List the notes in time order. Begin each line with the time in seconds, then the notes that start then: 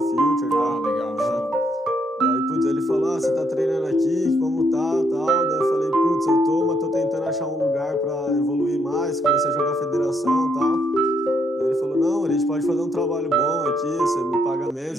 Already playing: E4 G4 C5 A#5
0.18 D4 C6
0.51 A#4 C6
0.84 C5 D6
1.18 D5 D6
1.52 C5 A#5
1.86 A#4 D6
2.20 C4 E6
2.56 E4
2.89 G4
3.23 C5
3.57 G4
3.91 E4
4.25 C4
4.58 E4
4.92 G4
5.27 C5 E6
5.61 G4 D6
5.93 E4 C6
6.28 E4 A5
6.61 A4
6.93 C#5
7.26 E5
7.60 C#5
7.93 A4
8.27 D4
8.60 F4
8.92 A4
9.24 D5 E6
9.59 A4 D6
9.93 F4
10.25 C4 C6
10.60 E4 D6
10.94 G4 E6
11.26 C5
11.61 G4
11.95 E4
12.29 D4
12.63 F4
12.96 A4
13.32 D5 E6
13.65 A4 D6
13.99 F4 C6
14.33 F4 A#5
14.66 A#4